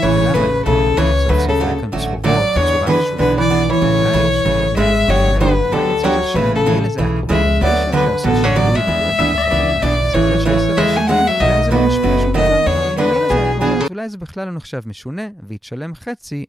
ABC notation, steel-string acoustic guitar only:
X:1
M:4/4
L:1/8
Q:"Swing" 1/4=190
K:A
V:1 name="Steel-string acoustic guitar"
[C,E,A,CG] z [C,E,A,CG] z [C,E,A,CG] z [C,E,A,CG] z | [D,F,A,CF] z [D,F,A,CF] z [D,F,A,CF] z [D,F,A,CF] z | [E,B,DG] z [E,B,DG] z [E,B,DG] z [E,B,DG] z | [C,E,A,CG] z [C,E,A,CG] z [C,E,A,CG] z [C,E,A,CG] z |
[D,F,B,D=G] z [D,F,B,DG] z [D,F,B,DG] z [D,F,B,DG] z | [C,E,A,CG] z [C,E,A,CG] z [C,E,A,CG] z [C,E,A,CG] z | [D,F,B,FB] z [D,F,B,FB] z [D,F,B,FB] z [D,F,B,FB] z | [E,B,DG] z [E,B,DG] z [E,B,DG] z [E,B,DG] z |
[C,E,A,CG] z [C,E,A,CG] z [C,E,A,CG] z [C,E,A,CG] z | [B,,F,A,^DF] z [B,,F,A,DF] z [B,,F,A,DF] z [B,,F,A,DF] z | [E,B,DG] z [E,B,DG] z [E,B,DG] z [E,B,DG] z |]